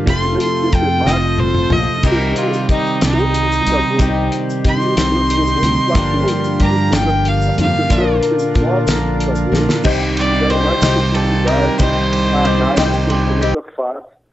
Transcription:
0.05 F1 F2 C3 F3 A3 C4 F4 A4 C5 C6, kick, closed hi-hat
0.40 C6, closed hi-hat
0.72 F2 F3 C4 F4 A4 G5, kick, closed hi-hat
1.05 F1 F3 C4 F4 A4 D#5, snare
1.38 C5, high tom
1.55 mid tom
1.70 A#1 C4 F4 A4 D#5, mid tom
2.03 C2 C3 D#3 G3 C4 D#4 G4 A#4 C5, kick, closed hi-hat, crash, shaker
2.36 F4, closed hi-hat, shaker
2.53 shaker
2.69 C3 G3 C4 D#4 G4, kick, closed hi-hat
2.86 shaker
3.01 C2 C3 G3 C4 D#4 G4, snare, closed hi-hat, shaker
3.18 shaker
3.34 closed hi-hat
3.52 shaker
3.67 C2 C4 D#4 G4, closed hi-hat
3.99 C2 C3 D#3 G3 C4 D#4 G4, kick, closed hi-hat, shaker
4.32 closed hi-hat, shaker
4.50 shaker
4.65 C3 G3 C4 D#4 G4 C6, kick, closed hi-hat
4.81 shaker
4.97 C2 C3 G3 C4 D#4 G4, snare, closed hi-hat, shaker
5.15 shaker
5.30 closed hi-hat
5.47 shaker
5.63 D2 C4 D#4 G4, closed hi-hat
5.95 G1 G2 D3 F3 A#3 D4 F4 G4 A#4, kick, closed hi-hat, shaker
6.28 closed hi-hat, shaker
6.44 shaker
6.60 G2 F3 A#3 D4 G4 A#5, kick, closed hi-hat
6.77 shaker
6.92 G1 G2 D3 F3 A#3 D4 G4, snare, closed hi-hat, shaker
6.96 G5
7.09 shaker
7.25 F5, closed hi-hat
7.42 shaker
7.57 F2 F3 A#3 D4 G4 F5, closed hi-hat
7.89 A#1 A#2 D3 F3 A#3 D4 F4 A#4, kick, closed hi-hat, shaker
8.23 closed hi-hat, shaker
8.39 shaker
8.54 A#2 F3 A#3 D4 A#4, kick, closed hi-hat, shaker
8.87 A#1 A#2 D3 F3 A#3 D4 A#4, snare, closed hi-hat, shaker
9.20 closed hi-hat
9.35 shaker
9.52 A#1 F3 A#3 D4 A#4, snare
9.69 snare
9.84 C2 C3 D#3 G3 C4 D#4 G4 C5 G5, kick, crash, shaker
10.00 C4 D#4 G4
10.17 G3 C4 G4 D5, ride
10.34 C4 D#4 G4
10.49 D#3 G3 C4 D#4 G4 C5, ride
10.81 C2 C3 G3 C4 D#4 G4, snare, ride, shaker
10.98 C4 D#4 G4, shaker
11.14 D#3 G3 C4 G4 A4, ride, shaker
11.30 C4 D#4 G4
11.47 G3 C4 D#4 G4 A#4, ride
11.78 C2 C3 D#3 G3 C4 D#4 G4 C5 D#5, kick, ride, shaker
11.96 C4 D#4 G4
12.12 G3 C4 G4, ride
12.28 C4 D#4 G4
12.44 D#3 G3 C4 D#4 G4, ride
12.76 C2 C3 G3 C4 D#4 G4, snare, ride, shaker
12.93 C4 D#4 G4, shaker
13.09 D#3 G3 C4 G4 C6, ride, shaker
13.25 C4 D#4 G4
13.41 G3 C4 D#4 G4, ride

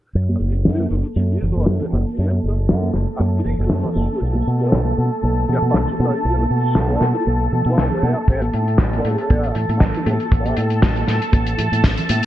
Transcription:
0.15 F#2 A4 A5
0.29 high conga
0.40 F#1
0.65 F#2, snare
0.79 high conga
0.91 F#1
1.16 F#2, high conga
1.42 F#1, low conga
1.56 F#1, high conga
1.66 F#2, snare
1.81 low conga
1.93 F#1, high conga
2.18 F#2
2.32 high conga
2.44 F#1
2.69 F#2, snare
2.82 high conga
2.94 F#1, snare
3.20 F#2, high conga
3.45 F#1, low conga
3.59 F#1, high conga
3.70 F#2, snare
3.84 low conga
3.96 F#1, high conga
4.22 B1
4.35 high conga
4.47 B2
4.72 B1, snare
4.85 high conga
4.98 B2
5.23 B1, high conga
5.49 B2, low conga
5.62 B2, high conga
5.74 B1, snare
5.88 low conga
5.99 B2, high conga
6.25 B1
6.39 high conga
6.50 B2
6.75 B1, snare
6.90 high conga
7.01 B2, snare
7.27 B1, high conga
7.52 B2, low conga
7.65 B2, high conga
7.78 B1, snare
7.92 low conga
8.03 B2, high conga
8.28 A1 A4 A5, kick, closed hi-hat
8.42 closed hi-hat, high conga
8.54 A2, closed hi-hat
8.68 closed hi-hat
8.78 A1, kick, snare, closed hi-hat
8.93 closed hi-hat, high conga
9.05 A2, closed hi-hat
9.18 closed hi-hat
9.30 A1, kick, closed hi-hat, high conga
9.43 closed hi-hat
9.55 A2, closed hi-hat, low conga
9.69 A2, closed hi-hat, high conga
9.80 A1, kick, snare, closed hi-hat
9.94 closed hi-hat, low conga
10.06 A2, closed hi-hat, high conga
10.20 closed hi-hat
10.32 A1, kick, closed hi-hat
10.45 closed hi-hat, high conga
10.57 A2, closed hi-hat
10.70 closed hi-hat
10.82 A1, kick, snare, closed hi-hat
10.96 closed hi-hat, high conga
11.08 A2, snare, closed hi-hat
11.22 closed hi-hat
11.32 A1, kick, closed hi-hat, high conga
11.47 closed hi-hat
11.58 A2, closed hi-hat, low conga
11.72 A2, closed hi-hat, high conga
11.84 A1, kick, snare, closed hi-hat
11.97 closed hi-hat, low conga
12.09 A2, closed hi-hat, high conga

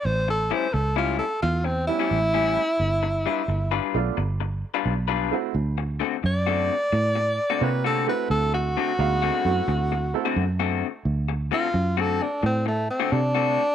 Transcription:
0.05 A1 C5
0.28 A4, muted clean electric guitar stroke
0.51 A2 G3 C#4 E4 C5
0.73 C#2 A4, muted clean electric guitar stroke
0.96 A2 G3 C#4 E4 F4
1.19 A4
1.42 E2 F4, muted clean electric guitar stroke
1.65 C4, muted clean electric guitar stroke
1.87 G3 B3 C#4 E4
1.99 A2 G3 C#4 E4
2.11 A1
2.34 A2 G3 C#4 E4
2.79 G1
3.03 muted clean electric guitar stroke
3.26 G3 D4 F4 B4
3.48 G1, muted clean electric guitar stroke
3.71 G3 D4 F4 B4
3.94 B1 A3 B3 D4 F4
4.17 G1, muted clean electric guitar stroke
4.40 muted clean electric guitar stroke
4.74 G3 D4 F4 B4
4.85 B1
5.08 G3 D4 F4 B4
5.31 A3 C4 E4 F#4
5.55 D2
5.78 muted clean electric guitar stroke
6.00 D3 A3 C4 F#4
6.23 F#2 D5, muted clean electric guitar stroke
6.47 D3 A3 C4 F#4
6.92 A2, muted clean electric guitar stroke
7.15 muted clean electric guitar stroke
7.50 D3 A3 C4 F#4
7.61 C3 A#3 F4 G4 B4 C#5
7.84 D3 A3 C4 F#4 A4
8.07 A3 C4 E4 F#4 B4
8.30 D2 A4
8.54 F#4, muted clean electric guitar stroke
8.77 D3 A3 C4 F#4
8.98 D2 G#3 B3 D#4 F5, muted clean electric guitar stroke
9.22 D3 A3 C4 F#4
9.45 F#2 A3 C4 E4 F#4
9.68 D2, muted clean electric guitar stroke
9.92 muted clean electric guitar stroke
10.14 A3 C4 E4 A4
10.25 D3 A3 C4 F#4
10.36 F#2
10.60 D3 A3 C4 F#4
11.05 D2
11.28 muted clean electric guitar stroke
11.51 D3 A3 C4 F4 F#4
11.73 F#2, muted clean electric guitar stroke
11.97 D3 A3 C4 F#4 A4
12.22 D4
12.43 A2 C4, muted clean electric guitar stroke
12.66 A3, muted clean electric guitar stroke
12.90 C4
13.00 D3 A3 C4 F#4
13.12 C3 D4
13.35 D3 A3 C4 F#4

